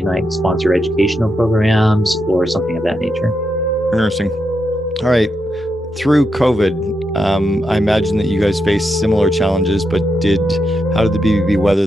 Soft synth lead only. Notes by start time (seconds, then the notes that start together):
0.00 G4
1.01 A4
2.48 B4
2.99 C5
4.01 B4
5.00 A4
5.97 G4
7.92 A4
9.85 B4
10.35 B4
10.85 C5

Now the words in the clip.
might sponsor educational programs or something of that nature. Interesting. All right. Through COVID, um, I imagine that you guys faced similar challenges, but did how did the BBB weather